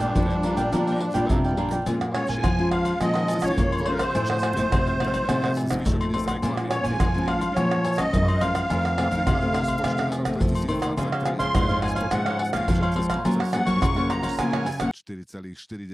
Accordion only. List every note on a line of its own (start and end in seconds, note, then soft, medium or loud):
0.00 1.25 D4 medium
2.14 2.28 C#5 medium
2.29 2.69 G#5 loud
2.72 2.99 F5 medium
3.01 3.45 D#5 loud
3.42 3.87 C#5 medium
3.86 3.92 C5 medium
3.93 4.00 A#4 medium
4.01 5.53 C5 loud
6.70 6.85 C#5 medium
6.84 7.28 G#5 loud
7.27 7.57 F5 medium
7.56 8.00 C#5 loud
7.97 8.42 D#5 loud
8.41 10.08 F5 loud
11.26 11.32 F5 medium
11.39 11.79 C6 loud
11.83 12.12 G#5 medium
12.12 12.51 F#5 loud
12.54 12.93 F5 medium
13.53 13.68 F#5 loud
13.66 14.11 C#6 loud
14.10 14.36 A#5 medium
14.39 14.79 G#5 medium
14.80 14.91 F#5 medium